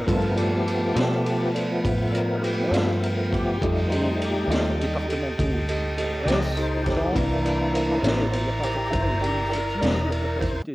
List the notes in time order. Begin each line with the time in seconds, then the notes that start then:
0.06 G2 F3 G3 A3 B3 F4 A4 A#4 B4 F5 A5, kick, ride
0.34 F4 G4 A4 D5, ride
0.65 F4 A4 B4, ride
0.94 B2 G3 B3 F4 A4 D5, ride
0.99 snare
1.24 F4 A4 B4, ride
1.54 F4 A4 D5, ride
1.84 A2 F4 A4 B4 G5, kick, ride
2.09 F4 A4 D5
2.14 A#4, ride
2.40 F4 G4 A4 B4, ride
2.71 G2 G3 B3 F4 A4 B4, ride
2.77 snare
3.00 F4 A4 A#4 B4, ride
3.32 F4 G4 A4 B4, kick, ride
3.61 F2 F3 G3 A3 D#4 G4 A4 D#5 A5, kick, ride
3.65 F4
3.87 B4
3.92 G4 A4 C5 D#5, ride
4.20 G4 A4 D#5, ride
4.48 D#2 G3 A3 D#4 F4 G4 A4 D#5, ride
4.52 F3, snare
4.77 G3 D#4 G4 A4 D#5, ride
5.08 G4 A4 D#5, ride
5.38 D2 G4 A4 D#5, kick, ride
5.68 G4 A4 D#5, ride
5.97 G4 A4 D#5, ride
6.20 D5
6.25 C#2 A3 D#4 G4 A4 D#5, ride
6.29 F3, snare
6.56 D#4 G4 A4 C5 D#5, ride
6.83 D#4 G4, kick, ride
6.87 A4 C5, snare
7.12 C2 C3 E3 A#3 D4 E4 A#4 D5, kick
7.16 E3 A#3 D4 D5 E5 A#5, ride
7.43 E4 A#4 D5, ride
7.74 E4 A#4 C5, ride
8.02 A1 E3 A#3 D4 E4 A#4 C5, ride
8.06 C3, snare
8.31 E4 A#4 C5, ride
8.63 E4 G4 A#4 C5, ride
8.90 G1 E4 A#4 C5 E5, kick, ride
9.21 E4 G4 A#4 D5, ride
9.49 E4 A#4 D5, ride
9.80 E1 C3 E3 A#3 D4 E4 A#4 D5 D#5, ride
9.85 snare
10.10 E4 A#4 D5, ride
10.39 E4 A#4 C5, kick, ride